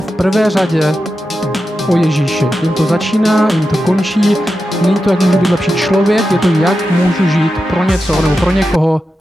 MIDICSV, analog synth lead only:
0, 0, Header, 1, 2, 480
1, 0, Start_track
1, 0, Tempo, 487805
1, 81, Time_signature, 4, 2, 24, 8
1, 8615, End_track
2, 0, Start_track
2, 0, Title_t, "Analog synth lead"
2, 0, Program_c, 0, 81
2, 80, Note_on_c, 0, 68, 101
2, 795, Note_off_c, 0, 68, 0
2, 801, Note_on_c, 0, 67, 88
2, 1022, Note_off_c, 0, 67, 0
2, 1040, Note_on_c, 0, 68, 103
2, 1755, Note_off_c, 0, 68, 0
2, 1761, Note_on_c, 0, 67, 90
2, 1982, Note_off_c, 0, 67, 0
2, 2001, Note_on_c, 0, 68, 104
2, 2715, Note_off_c, 0, 68, 0
2, 2721, Note_on_c, 0, 67, 91
2, 2942, Note_off_c, 0, 67, 0
2, 2960, Note_on_c, 0, 68, 105
2, 3675, Note_off_c, 0, 68, 0
2, 3681, Note_on_c, 0, 67, 98
2, 3902, Note_off_c, 0, 67, 0
2, 3920, Note_on_c, 0, 68, 100
2, 4382, Note_off_c, 0, 68, 0
2, 4401, Note_on_c, 0, 68, 102
2, 4862, Note_off_c, 0, 68, 0
2, 4881, Note_on_c, 0, 68, 105
2, 5342, Note_off_c, 0, 68, 0
2, 5361, Note_on_c, 0, 68, 106
2, 5822, Note_off_c, 0, 68, 0
2, 5842, Note_on_c, 0, 68, 103
2, 6062, Note_off_c, 0, 68, 0
2, 6081, Note_on_c, 0, 68, 102
2, 6302, Note_off_c, 0, 68, 0
2, 6321, Note_on_c, 0, 68, 104
2, 6542, Note_off_c, 0, 68, 0
2, 6561, Note_on_c, 0, 68, 105
2, 6782, Note_off_c, 0, 68, 0
2, 7762, Note_on_c, 0, 67, 107
2, 8387, Note_off_c, 0, 67, 0
2, 8482, Note_on_c, 0, 65, 104
2, 8615, Note_off_c, 0, 65, 0
2, 8615, End_track
0, 0, End_of_file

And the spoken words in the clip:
v prvé řadě o Ježíši. Jim to začíná, jim to končí. Není to, jak můžu být lepší člověk, je to, jak můžu žít pro něco nebo pro někoho